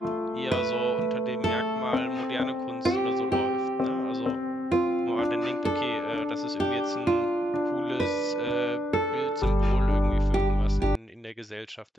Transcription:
Already playing: A3 F4
0.05 A3
0.52 A3 B4
0.99 A3
1.44 A3 A4
1.93 C4
2.39 C4
2.85 C4 G4
3.32 C4 G4
3.80 C4
4.26 C4
4.72 C4 F4
5.19 D4
5.65 D4 A4
6.13 D4
6.60 D4 G4
7.07 D4 F4
7.54 D4
8.00 D4 B4
8.47 D4
8.93 A4
9.42 G1 G3
9.89 D4
10.12 G1
10.34 G3 G4
10.82 G1 D4 G4

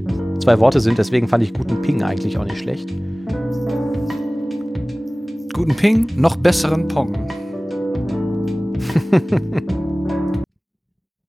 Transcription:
Already playing: F#3 C#4 E4 F#4
0.06 F#1 F#3 C#4, kick, closed hi-hat
0.11 E4 A4
0.19 A#4
0.49 closed hi-hat
0.74 F#1, kick
0.90 cross-stick, closed hi-hat
1.31 closed hi-hat
1.55 E1, kick
1.65 F#3 C#4, closed hi-hat
1.69 E4 A#4
2.08 closed hi-hat
2.35 E1, kick
2.49 cross-stick, closed hi-hat
2.88 F#1, closed hi-hat
3.27 B1 A3 C#4, kick, closed hi-hat
3.32 D4 B4
3.67 A3 C#4, closed hi-hat
3.71 D4 C#5
3.94 A1, kick
4.08 cross-stick, closed hi-hat, tambourine
4.51 closed hi-hat
4.75 B1, kick
4.89 closed hi-hat
5.28 closed hi-hat
5.55 A1, kick
5.70 cross-stick, closed hi-hat, tambourine
5.95 kick
6.09 F2, closed hi-hat
6.45 G3 D4
6.49 E2 E4 B4, kick, closed hi-hat
6.90 closed hi-hat
7.14 C#2 G4 E5, kick
7.29 cross-stick, closed hi-hat, tambourine
7.53 F#4 D5
7.71 D4 B4, closed hi-hat
7.94 B1 B3 G4, kick
8.06 A1 G3 C#4, closed hi-hat
8.11 E4 A4
8.48 closed hi-hat
8.75 B1, kick
8.89 cross-stick, closed hi-hat, tambourine
9.29 A1, closed hi-hat
9.68 D2 F#3 D4, kick, closed hi-hat
9.72 E4 C#5
10.05 F#3 D4
10.09 E4 C#5, closed hi-hat
10.34 C#2, kick

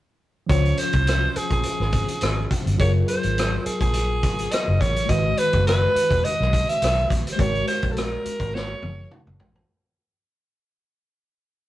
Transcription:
0.46 C#2 F3 C#4 F4 C#5, kick, closed hi-hat
0.52 C5
0.65 closed hi-hat
0.77 C5, closed hi-hat
0.93 C2, kick, closed hi-hat
1.07 cross-stick, closed hi-hat
1.36 G#4, muted fingered electric bass stroke, closed hi-hat
1.50 A#1 G#4, kick, closed hi-hat
1.63 closed hi-hat
1.80 G#1, cross-stick
1.92 kick, closed hi-hat
2.08 closed hi-hat
2.21 G#1, cross-stick, closed hi-hat
2.51 kick, closed hi-hat
2.66 G1, closed hi-hat
2.76 F#1 F#3 F4 G#4 C#5, kick, closed hi-hat
2.82 A#4
3.08 C5, closed hi-hat
3.23 G#1, closed hi-hat
3.38 cross-stick, closed hi-hat
3.66 G#4, muted fingered electric bass stroke, closed hi-hat
3.81 A#1 G#4, kick, closed hi-hat
3.93 closed hi-hat
4.23 G#1, kick, closed hi-hat
4.38 closed hi-hat
4.51 D#5, cross-stick, closed hi-hat
4.68 F#1
4.80 A1 C#5, kick, closed hi-hat
4.96 closed hi-hat
5.06 G#1 D#3 G#3 F#4 D#5, kick, closed hi-hat
5.11 B4
5.37 B4, closed hi-hat
5.53 F#1, kick, closed hi-hat
5.67 B4, cross-stick, closed hi-hat
5.95 muted fingered electric bass stroke, closed hi-hat
6.11 E1, kick, closed hi-hat
6.24 D#5, muted fingered electric bass stroke, closed hi-hat
6.40 B1, cross-stick
6.53 kick, closed hi-hat
6.69 E5, closed hi-hat
6.82 B1, cross-stick, closed hi-hat
7.10 A#1, kick, closed hi-hat
7.27 closed hi-hat
7.32 G#3 C5
7.38 G#1 F#4 A#4 C#5, kick, closed hi-hat
7.55 closed hi-hat
7.67 C5, closed hi-hat
7.82 A#1, kick, closed hi-hat
7.92 A4
7.97 A#4, cross-stick, closed hi-hat
8.25 muted fingered electric bass stroke, closed hi-hat
8.40 G#1, kick, closed hi-hat
8.54 C#5, snare
8.82 F#1, high tom
9.11 mid tom
9.27 F#1, mid tom
9.40 A1, floor tom
9.55 floor tom

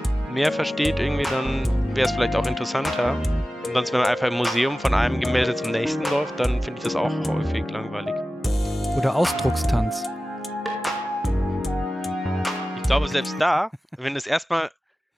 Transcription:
Already playing: D#3 F#3 G#3 A#3 D#4 G#4 A#4 D#5
0.05 kick, closed hi-hat
0.44 D#3 G#3 A#3 C#5, closed hi-hat
0.84 F#1 C#5, closed hi-hat
1.24 F#1, clap, closed hi-hat
1.45 F#1
1.65 G#1 F3 G#3 A#3 C4 F4 C5, kick, closed hi-hat
2.04 F5, closed hi-hat
2.44 closed hi-hat
2.84 D#2 D#5, clap, closed hi-hat
3.05 D#2
3.25 kick, closed hi-hat
3.64 A#4, closed hi-hat
4.04 C5, closed hi-hat
4.45 clap, closed hi-hat
4.84 D#2 D#3 F3 G3 C#4 G4, kick, closed hi-hat
5.23 D#2 D#5, closed hi-hat
5.43 A#4
5.64 D#3, closed hi-hat
5.85 D#3
6.03 C5, clap, closed hi-hat
6.44 kick, closed hi-hat
6.84 F3 G3 C#4 A#4, closed hi-hat
7.05 D#3
7.25 D#2, closed hi-hat
7.45 D#2
8.06 D#5
8.44 G#1 G#3 C4 D#4 F4 A#4 C5 F5, kick, closed hi-hat, crash
8.84 closed hi-hat
9.25 D#2, clap, closed hi-hat
9.45 D#2
9.64 kick, closed hi-hat
10.04 G#5, closed hi-hat
10.45 closed hi-hat
10.66 cross-stick
10.84 clap, closed hi-hat
11.24 F#1 F#3 C#4 D#4 G#4 A#4, kick, closed hi-hat
11.65 F#1 F#5, closed hi-hat
12.04 F#2, closed hi-hat
12.25 F#2
12.45 clap, closed hi-hat
12.84 kick, closed hi-hat
13.25 closed hi-hat

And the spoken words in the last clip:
mehr versteht, irgendwie, dann wäre es vielleicht auch interessanter. Und sonst, wenn man einfach im Museum von einem Gemälde zum nächsten läuft, dann finde ich das auch häufig langweilig. Oder Ausdruckstanz. Ich glaube, selbst da, wenn es erstmal,